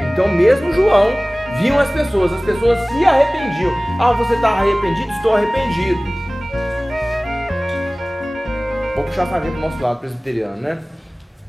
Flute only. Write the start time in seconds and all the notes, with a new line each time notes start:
0.02 D#5
0.51 C#5
0.61 D#5
2.65 F5
2.88 A#5
3.39 G#5
3.62 A#5
4.03 C6
4.11 A#5
4.59 C6
4.84 A#5
5.08 G#5
5.30 A#5
6.50 C#5
6.90 D#5
7.24 F5
7.49 C#5
7.98 C#5
8.47 C5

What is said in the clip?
Então, mesmo João, viam as pessoas, as pessoas se arrependiam. Ah, você está arrependido? Estou arrependido. Vou puxar a sardinha para o nosso lado presbiteriano, né?